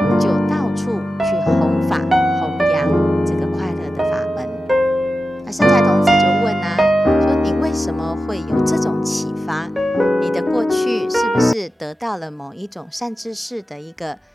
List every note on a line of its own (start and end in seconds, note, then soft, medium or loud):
0.00 1.44 G2 medium
0.00 1.27 D5 medium
0.04 1.46 D3 medium
0.04 1.46 A#3 medium
0.11 1.49 F4 medium
1.20 2.09 E5 medium
1.46 2.84 F#2 medium
1.46 2.84 E3 medium
1.46 2.85 A#3 soft
1.46 2.85 C4 medium
2.11 2.58 F#5 medium
2.60 3.95 D5 medium
2.81 5.61 F2 medium
2.81 5.62 D#3 soft
2.89 5.64 G#3 medium
2.93 5.64 F4 medium
3.99 4.65 D#5 medium
4.69 5.36 C5 medium
5.60 7.04 G2 medium
5.60 7.05 D3 medium
5.60 7.06 B3 medium
5.60 6.12 D5 loud
5.65 7.07 F4 medium
6.07 6.83 F5 loud
6.79 7.74 D#5 medium
7.05 8.54 D#2 medium
7.05 8.50 D#3 medium
7.05 8.54 C#4 medium
7.05 8.55 G4 medium
8.50 11.34 G#2 medium
8.50 11.35 D#3 soft
8.50 11.36 B3 soft
8.55 10.68 F#4 medium
9.76 9.97 C#5 medium
9.95 11.35 F#3 soft
9.95 11.36 C#4 soft
9.95 11.37 G#4 soft
10.00 10.45 B4 medium
10.47 10.67 D#4 medium
10.70 11.15 F#4 medium
11.14 11.35 A#4 medium
11.35 11.53 B2 medium
11.35 11.53 F#3 soft
11.35 11.53 B3 medium
11.35 11.53 A4 medium
11.39 11.53 D#4 medium